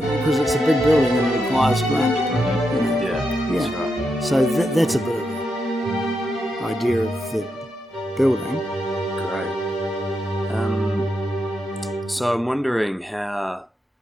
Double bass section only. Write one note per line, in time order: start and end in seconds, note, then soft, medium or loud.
0.00 0.66 A1 medium
0.78 1.45 A1 medium
1.57 2.23 A1 medium
2.35 3.03 A#1 medium
3.15 3.85 C2 soft
3.98 4.74 D2 soft
4.88 5.71 G2 soft
5.85 6.71 G2 soft
6.85 7.78 G2 soft
7.93 11.92 G2 soft